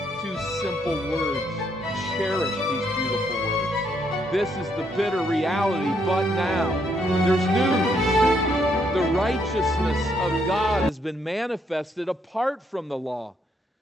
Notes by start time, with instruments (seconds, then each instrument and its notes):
Already playing: double bass section F#1, cello section F#2, violin section D5 D6
0.10 viola section A4
0.35 double bass section G1, cello section G2, viola section B4, violin section E5 E6
0.61 violin section C#5 C#6
0.85 double bass section D2, cello section D2, violin section D5 D6
1.10 violin section C#5 C#6
1.34 double bass section A1, cello section A2, viola section C5, violin section C5 C6
1.59 violin section A4 A5
1.84 double bass section G1, cello section G2, violin section B4 B5, viola section E5
2.09 viola section D5
2.33 double bass section G#1, cello section G#2, viola section B4, violin section E5 E6
2.58 violin section D5 D6
2.83 double bass section A1, cello section A2, violin section C5 C6, viola section C5
3.09 viola section B4
3.33 double bass section A1, cello section A2, violin section C#5 C#6, viola section C#5
3.72 violin section B4 B5
3.85 double bass section D2, cello section D3, violin section A4 A5, viola section D5
4.11 violin section F#4 F#5
4.38 double bass section G1, cello section G2, violin section G4 G5, viola section B4
4.65 cello section D4, violin section D5
4.79 cello section E4, violin section E5
4.92 cello section B2 F#4, violin section F#5
5.19 cello section A2
5.45 double bass section G2, viola section G3, cello section G4, violin section G5
5.83 double bass section A2, viola section A3, cello section A4, violin section A5
5.95 double bass section G2, viola section G3, cello section G4, violin section G5
6.45 double bass section E2, viola section E3, cello section E4, violin section E5
6.70 double bass section D2, viola section D3, cello section D4, violin section D5
6.83 double bass section E2, viola section E3, cello section E4, violin section E5
6.95 double bass section F#2, viola section F#3, cello section F#4, violin section F#5
7.45 double bass section G2, cello section G4, violin section G5
7.70 viola section B3 D4
7.83 cello section B4, violin section B5
7.96 double bass section C2, cello section A4, violin section A5
8.21 viola section C4 E4
8.47 double bass section D2, cello section D4, violin section D5
8.73 viola section B3 G4
8.99 double bass section D2, viola section C4, cello section E4, violin section E5
9.14 cello section F#4, violin section F#5
9.26 viola section B3, cello section G4, violin section G5
9.40 cello section B4, violin section B5
9.52 double bass section D2, cello section A4, violin section A5
9.78 viola section A3 F#4
9.91 cello section B4, violin section B5
10.04 double bass section C#2, cello section A#4, violin section A#5
10.29 viola section G3 E4
10.54 double bass section D2, cello section A4, violin section A5
10.79 viola section A3 F#4, cello section C#4, violin section C#5